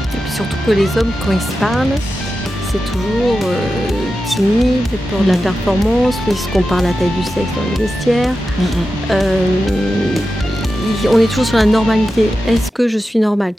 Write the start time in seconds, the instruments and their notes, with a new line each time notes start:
0.03 picked electric bass D2, distorted electric guitar D3 F3 A3 D4, clean electric guitar F4, lead electric guitar G5, kick
0.28 picked electric bass D2
0.51 picked electric bass D2, distorted electric guitar D3 F3 A3, clean electric guitar F4, floor tom
0.56 distorted electric guitar D4
0.75 picked electric bass D2, distorted electric guitar F3 A3 D4
0.80 lead electric guitar F5
0.99 picked electric bass D2, distorted electric guitar D3 F3 A3 D4, clean electric guitar F4, kick
1.23 picked electric bass D2, distorted electric guitar F3 A3 D4, clean electric guitar F4, floor tom
1.47 picked electric bass D2, clean electric guitar D3 A3 D4 F4, distorted electric guitar D3 F3 A3, snare
1.51 distorted electric guitar D4
1.61 high tom
1.71 picked electric bass D2, distorted electric guitar F3 A3 D4, clean electric guitar F4, mid tom
1.85 floor tom
1.94 picked electric bass G1, distorted electric guitar G2 D3 G3 A#3 D4, kick, crash
2.20 picked electric bass G1, clean electric guitar D3, distorted electric guitar G3 A#3 D4, lead electric guitar G5
2.43 picked electric bass G1, distorted electric guitar D3 G3 A#3, lead electric guitar D5, snare, closed hi-hat
2.47 distorted electric guitar D4
2.66 picked electric bass G1, distorted electric guitar G3 A#3 D4, kick
2.91 picked electric bass A#1, distorted electric guitar G2 D3 G3 A#3 D4, lead electric guitar A#4, kick, closed hi-hat
3.15 picked electric bass G1, distorted electric guitar G3 A#3 D4
3.20 lead electric guitar G4
3.40 picked electric bass G1, distorted electric guitar G2 D3 G3 A#3 D4, snare, closed hi-hat
3.64 picked electric bass A1, distorted electric guitar G3 A#3 D4, clean electric guitar D4
3.88 picked electric bass A#1, distorted electric guitar A#2 F3 A#3 D4, lead electric guitar A#4, kick, closed hi-hat
4.11 picked electric bass A#1, clean electric guitar D3, distorted electric guitar F3 A#3 D4
4.25 lead electric guitar A4
4.36 picked electric bass A#1, distorted electric guitar A#2 F3 A#3 D4, clean electric guitar D3, snare, closed hi-hat
4.61 picked electric bass A#1, distorted electric guitar F3 A#3 D4, kick
4.84 picked electric bass D2, distorted electric guitar A#2 F3 A#3 D4, kick, closed hi-hat
5.10 picked electric bass A#1, clean electric guitar D3, distorted electric guitar A#3 D4
5.14 distorted electric guitar F3
5.32 picked electric bass A#1, distorted electric guitar A#2 F3 A#3 D4, snare, closed hi-hat
5.57 picked electric bass G1, distorted electric guitar F3 A#3 D4, clean electric guitar D4
5.81 picked electric bass F1, distorted electric guitar F2 C3 F3 A3 C4, kick, closed hi-hat
6.05 picked electric bass F1, clean electric guitar C3, distorted electric guitar F3 A3 C4, lead electric guitar A4
6.30 picked electric bass F1, distorted electric guitar C3 F3 A3, lead electric guitar C5, snare, closed hi-hat
6.35 distorted electric guitar C4
6.47 lead electric guitar D5
6.54 picked electric bass F1, distorted electric guitar F3 A3 C4, kick
6.62 lead electric guitar C5
6.78 picked electric bass A1, distorted electric guitar F2 C3 F3 A3, lead electric guitar A4, kick, closed hi-hat
6.82 distorted electric guitar C4
7.03 picked electric bass F1, distorted electric guitar F3 A3 C4
7.26 picked electric bass F1, distorted electric guitar F2 C3 F3 A3 C4, snare, closed hi-hat
7.51 picked electric bass D#2, distorted electric guitar F3 A3 C4, clean electric guitar C4, lead electric guitar C5
7.75 picked electric bass D2, distorted electric guitar D3 F3 A3 D4, lead electric guitar A5, kick, closed hi-hat
7.99 picked electric bass D2, distorted electric guitar F3 A3 D4, clean electric guitar A3
8.23 picked electric bass D2, distorted electric guitar D3 F3 A3 D4, kick, snare, closed hi-hat
8.47 picked electric bass D2, distorted electric guitar F3 A3 D4, kick
8.70 picked electric bass F2, distorted electric guitar D3 F3 A3, clean electric guitar D4, kick, closed hi-hat
8.75 distorted electric guitar D4
8.93 picked electric bass D2, clean electric guitar D3, distorted electric guitar F3 A3 D4
9.18 picked electric bass D2, distorted electric guitar D3 F3 A3 D4, kick, snare, closed hi-hat
9.43 picked electric bass C2, distorted electric guitar F3 A3 D4, clean electric guitar D4
9.67 picked electric bass G1, distorted electric guitar G2 D3 G3 A#3 D4, lead electric guitar G5, kick, closed hi-hat
9.92 picked electric bass G1, distorted electric guitar G3 A#3 D4
10.13 picked electric bass G1, distorted electric guitar D3 G3 A#3 D4, snare, closed hi-hat
10.37 picked electric bass G1, distorted electric guitar G3 A#3 D4, lead electric guitar F5, kick
10.61 picked electric bass A#1, distorted electric guitar G2 D3 G3 A#3, lead electric guitar D5, kick, closed hi-hat
10.65 distorted electric guitar D4
10.88 picked electric bass G1, distorted electric guitar G3 A#3 D4
11.11 picked electric bass G1, distorted electric guitar G2 D3 G3 A#3 D4, snare, closed hi-hat
11.35 picked electric bass A1, distorted electric guitar G3 A#3 D4, lead electric guitar A#4
11.60 picked electric bass A#1, distorted electric guitar A#2 F3 A#3, kick, closed hi-hat
11.64 distorted electric guitar D4
11.84 picked electric bass A#1, distorted electric guitar F3 A#3 D4, lead electric guitar A4
12.08 picked electric bass A#1, distorted electric guitar A#2 F3 A#3 D4, snare, closed hi-hat
12.33 picked electric bass A#1, distorted electric guitar F3 A#3 D4, kick
12.56 picked electric bass D2, distorted electric guitar A#2 F3 A#3 D4, kick, closed hi-hat